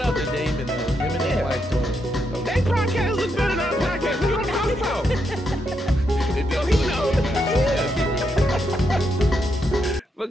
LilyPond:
<<
  \new Staff \with { instrumentName = "Steel pan" } { \time 4/4 \key b \major \tempo 4 = 144 b'8 dis''4 e''8. fis''8 e''8. dis''8~ | dis''4. r2 r8 | b'8 dis''16 cis''8. b'8 ais'16 gis'8 gis'8. ais'8~ | ais'2.~ ais'8 r8 |
r4. fis''16 dis''8. e''8 e''8 dis''8 | cis''2 r2 | }
  \new Staff \with { instrumentName = "Ukulele" } { \time 4/4 \key b \major <dis' fis' b'>8 r16 <dis' fis' b'>8 r16 <dis' fis' cis''>8 r8 <dis' fis' b'>16 r16 <dis' fis' cis''>8 r8 | <dis' fis' b'>8 r16 <dis' fis' b'>8 r16 <dis' fis' b'>8 r8 <dis' fis' b'>16 r16 <dis' fis' b'>8 r8 | <e' gis' b'>8 r16 <e' gis' b'>8 r16 <e' gis' b'>8 r8 <e' gis' cis''>16 r16 <e' gis' cis''>8 r8 | <cis' fis' ais'>8 r16 <cis' fis' ais'>8 r16 <cis' fis' cis''>8 r8 <cis' fis' gis'>16 r16 <cis' fis' ais'>8 r8 |
<e' gis' b'>8 r16 <e' gis' cis''>8 r16 <e' gis' ais'>16 r16 <e' gis' b'>8. r8 <e' gis' b'>8 r16 | <fis' gis' cis''>8 r16 <fis' gis' cis''>8 r16 <fis' gis' cis''>16 r16 <fis' gis' e''>8. r8 <fis' gis' cis''>8 r16 | }
  \new Staff \with { instrumentName = "Upright bass" } { \clef bass \time 4/4 \key b \major b,,2 fis,2 | b,,2 fis,2 | e,2 b,,2 | fis,2 cis,2 |
e,4 e,4 b,,2 | fis,4 fis,4 cis,2 | }
  \new DrumStaff \with { instrumentName = "Drums" } \drummode { \time 4/4 <hh bd>16 ss16 hh16 hh16 <hh bd ss>8 hh16 <hh ss>16 <hh bd>8 hh16 <hh ss>16 <hh bd>8 <hh ss>16 hh16 | <hh bd>16 ss16 hh16 hh16 <hh bd ss>8 hh16 <hh ss>16 <hh bd>8 hh16 <hh ss>16 <hh bd>8 <hh ss>16 hh16 | <hh bd>16 ss16 hh16 hh16 <hh bd ss>8 hh16 <hh ss>16 <hh bd>8 hh16 <hh ss>16 <hh bd>8 <hh ss>16 hh16 | <hh bd>16 ss16 hh16 hh16 <hh bd ss>8 hh16 <hh ss>16 <hh bd>8 hh16 <hh ss>16 <hh bd>8 <hh ss>16 hh16 |
<cymc bd>16 ss16 hh16 hh16 <hh bd>16 ss16 hh16 hh16 <hh bd>16 ss16 hh16 hh16 <hh bd>8 hh16 hh16 | <hh bd>16 ss16 hh16 hh16 <hh bd>16 ss16 hh16 hh16 <hh bd>16 ss16 hh16 hh16 <hh bd>16 ss16 hh16 hh16 | }
>>